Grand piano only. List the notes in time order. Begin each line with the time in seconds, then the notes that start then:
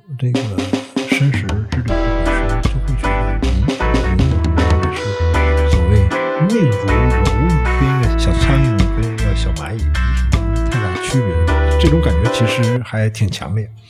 2.26 D4 E4 G4 B4
3.03 D4 E4 G4 B4
3.79 D#4 F#4 A4 B4
4.56 D#4 F#4 A4 B4
5.33 D4 E4 G4 B4
6.10 D4 E4 G4 B4
6.88 D#4 F#4 A4 B4
7.65 D#4 F#4 A4 B4
8.41 E4 G4 A4 C5
9.17 E4 G4 A4 C5
9.94 D4 F#4 A4 C5
10.71 D4 F#4 A4 C5
11.47 D4 E4 G4 B4
12.25 D4 E4 G4 B4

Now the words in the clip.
这个《申时之旅》这本书，就会觉得，咦，人有时候也是所谓命如蝼蚁，跟一个小苍蝇跟一个小蚂蚁没什么太大区别。这种感觉其实还挺强烈。